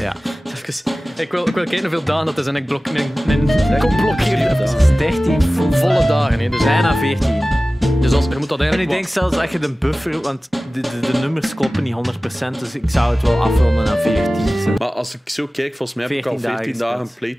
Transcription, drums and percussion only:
0.15 snare soft
0.25 snare loud
0.45 snare soft
0.55 hi-hat pedal medium
0.86 snare loud
1.05 snare soft
1.16 snare soft
1.16 hi-hat pedal medium
1.36 snare soft
1.46 high tom loud
1.66 snare soft
1.77 snare soft
1.77 hi-hat pedal medium
1.96 snare soft
2.06 floor tom loud
2.26 snare soft
2.37 floor tom soft
2.37 hi-hat pedal medium
2.57 floor tom soft
2.68 snare soft
2.86 snare medium
2.97 snare loud
2.97 hi-hat pedal medium
3.16 snare loud
3.28 brush sweep soft
3.28 kick soft
3.28 snare soft
3.47 snare soft
3.58 kick soft
3.58 snare medium
3.58 hi-hat pedal soft
3.78 snare soft
3.89 brush sweep soft
3.89 kick soft
3.89 snare soft
4.19 kick soft
4.19 snare medium
4.19 hi-hat pedal medium
4.29 snare soft
4.39 snare soft
4.49 brush sweep soft
4.49 kick soft
4.49 snare soft
4.79 kick soft
4.79 snare medium
4.79 hi-hat pedal soft
4.98 snare soft
5.10 brush sweep medium
5.10 kick soft
5.10 snare soft
5.40 kick soft
5.40 snare medium
5.40 hi-hat pedal medium
5.59 snare soft
5.70 brush sweep soft
5.70 kick soft
5.70 snare soft
6.00 kick soft
6.00 snare medium
6.00 hi-hat pedal medium
6.20 snare soft
6.30 brush sweep soft
6.30 kick soft
6.30 snare soft
6.60 kick soft
6.60 snare medium
6.60 hi-hat pedal medium
6.79 snare soft
6.90 brush sweep soft
6.90 kick soft
6.90 snare soft
7.21 kick soft
7.21 snare medium
7.21 hi-hat pedal medium
7.40 snare soft
7.51 brush sweep medium
7.51 kick soft
7.51 snare soft
7.81 kick soft
7.81 snare medium
7.81 hi-hat pedal medium
8.01 snare soft
8.12 snare medium
8.30 snare soft
8.42 hi-hat pedal medium
8.61 kick medium
8.72 high tom loud
8.92 high tom soft
9.02 hi-hat pedal medium
9.22 kick medium
9.32 snare loud
9.51 snare soft
9.63 hi-hat pedal medium
9.82 kick medium
9.93 snare loud
10.12 snare medium
10.23 hi-hat pedal medium
10.53 snare loud
10.83 snare loud
10.83 hi-hat pedal medium
11.03 snare loud
11.14 snare loud
11.43 hi-hat pedal medium
11.43 high tom loud
11.63 high tom loud
11.74 floor tom loud
12.04 floor tom loud
12.04 hi-hat pedal medium
12.23 floor tom medium
12.34 snare soft
12.53 snare soft
12.64 snare soft
12.64 hi-hat pedal medium
12.84 kick medium
12.94 brush sweep soft
12.94 kick medium
12.94 snare soft
12.94 crash medium
13.24 kick soft
13.24 snare medium
13.24 hi-hat pedal medium
13.44 snare soft
13.55 brush sweep soft
13.55 kick soft
13.55 snare soft
13.86 kick soft
13.86 snare medium
13.86 hi-hat pedal medium
14.05 snare soft
14.15 brush sweep soft
14.15 kick soft
14.15 snare soft
14.46 kick soft
14.46 snare medium
14.46 hi-hat pedal medium

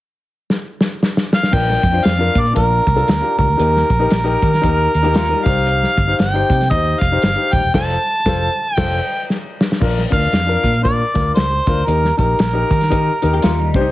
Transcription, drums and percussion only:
0.50 snare medium
0.81 snare medium
1.03 snare medium
1.17 snare medium
1.33 snare loud
1.43 snare medium
1.53 kick loud
1.53 crash medium
1.53 tambourine medium
1.70 snare soft
1.83 kick medium
1.83 closed hi-hat medium
1.83 tambourine soft
2.04 snare loud
2.04 closed hi-hat medium
2.04 tambourine medium
2.35 kick medium
2.35 closed hi-hat medium
2.35 tambourine soft
2.46 closed hi-hat soft
2.56 kick medium
2.56 closed hi-hat medium
2.56 tambourine medium
2.87 kick medium
2.87 closed hi-hat medium
2.87 tambourine soft
2.98 closed hi-hat soft
3.08 snare loud
3.08 closed hi-hat medium
3.08 tambourine medium
3.39 kick medium
3.39 closed hi-hat medium
3.39 tambourine soft
3.60 closed hi-hat medium
3.60 tambourine medium
3.76 snare soft
3.90 kick medium
3.90 closed hi-hat medium
3.90 tambourine soft
4.11 snare loud
4.11 closed hi-hat medium
4.11 tambourine medium
4.42 kick medium
4.42 closed hi-hat medium
4.42 tambourine medium
4.53 snare soft
4.53 closed hi-hat soft
4.64 kick medium
4.64 closed hi-hat medium
4.64 tambourine medium
4.95 closed hi-hat medium
4.95 tambourine soft
5.14 snare loud
5.14 closed hi-hat medium
5.14 tambourine medium
5.46 kick loud
5.46 open hi-hat soft
5.46 tambourine soft
5.67 closed hi-hat medium
5.67 tambourine medium
5.83 snare soft
5.98 kick medium
5.98 closed hi-hat medium
5.98 tambourine soft
6.18 snare loud
6.18 closed hi-hat medium
6.18 tambourine medium
6.50 kick medium
6.50 closed hi-hat medium
6.50 tambourine medium
6.61 snare soft
6.61 closed hi-hat medium
6.71 kick medium
6.71 closed hi-hat medium
6.71 tambourine medium
7.01 kick medium
7.01 closed hi-hat medium
7.01 tambourine medium
7.22 snare loud
7.22 closed hi-hat medium
7.22 tambourine medium
7.52 kick medium
7.52 closed hi-hat medium
7.52 tambourine soft
7.74 kick loud
7.74 snare loud
7.74 crash medium
8.26 kick loud
8.26 snare loud
8.77 kick loud
8.77 snare medium
8.77 crash medium
9.30 snare medium
9.61 snare medium
9.72 snare medium
9.82 kick loud
9.82 crash medium
9.82 tambourine medium
9.98 snare soft
10.12 kick medium
10.12 closed hi-hat medium
10.12 tambourine soft
10.33 snare loud
10.33 closed hi-hat medium
10.33 tambourine medium
10.64 kick medium
10.64 closed hi-hat medium
10.64 tambourine soft
10.74 closed hi-hat soft
10.85 kick medium
10.85 closed hi-hat medium
10.85 tambourine medium
11.15 kick medium
11.15 snare soft
11.15 closed hi-hat medium
11.15 tambourine soft
11.36 snare loud
11.36 closed hi-hat medium
11.36 tambourine medium
11.67 kick medium
11.67 closed hi-hat medium
11.67 tambourine soft
11.88 closed hi-hat medium
11.88 tambourine medium
12.05 snare soft
12.19 kick medium
12.19 closed hi-hat medium
12.19 tambourine soft
12.39 snare loud
12.39 closed hi-hat medium
12.39 tambourine medium
12.71 kick medium
12.71 closed hi-hat medium
12.71 tambourine soft
12.81 snare soft
12.81 closed hi-hat soft
12.91 kick medium
12.91 closed hi-hat medium
12.91 tambourine medium
13.22 closed hi-hat medium
13.22 tambourine soft
13.42 snare loud
13.42 closed hi-hat medium
13.42 tambourine medium
13.74 kick loud
13.74 closed hi-hat medium
13.74 tambourine soft

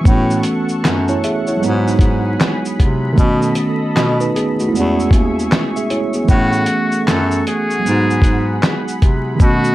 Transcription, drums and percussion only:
0.05 kick loud
0.05 shaker medium
0.30 shaker soft
0.43 closed hi-hat medium
0.43 shaker soft
0.69 shaker soft
0.85 snare loud
0.85 clap medium
0.85 shaker medium
1.08 shaker soft
1.24 closed hi-hat medium
1.24 shaker soft
1.47 shaker soft
1.63 shaker medium
1.88 shaker soft
1.99 kick loud
1.99 closed hi-hat medium
1.99 shaker soft
2.40 snare loud
2.40 clap medium
2.40 shaker medium
2.65 shaker medium
2.80 kick medium
2.80 closed hi-hat medium
2.80 shaker soft
3.18 kick loud
3.18 shaker medium
3.42 shaker soft
3.55 closed hi-hat medium
3.55 shaker medium
3.97 snare loud
3.97 clap medium
3.97 shaker medium
4.21 shaker soft
4.36 closed hi-hat medium
4.36 shaker soft
4.60 shaker soft
4.75 shaker medium
5.00 shaker soft
5.11 kick medium
5.11 closed hi-hat medium
5.11 shaker soft
5.39 shaker soft
5.52 snare loud
5.52 clap medium
5.52 shaker medium
5.76 shaker medium
5.90 closed hi-hat medium
5.90 shaker soft
6.13 shaker soft
6.29 kick loud
6.29 shaker medium
6.53 shaker soft
6.66 closed hi-hat medium
6.66 shaker soft
6.92 shaker soft
7.08 snare medium
7.08 clap medium
7.08 shaker medium
7.31 shaker soft
7.47 closed hi-hat medium
7.47 shaker soft
7.71 shaker soft
7.86 shaker medium
8.10 shaker soft
8.22 kick medium
8.22 closed hi-hat medium
8.22 shaker soft
8.63 snare loud
8.63 clap medium
8.63 shaker medium
8.88 shaker soft
9.02 kick medium
9.02 closed hi-hat medium
9.02 shaker soft
9.40 kick loud
9.40 shaker medium
9.64 shaker soft

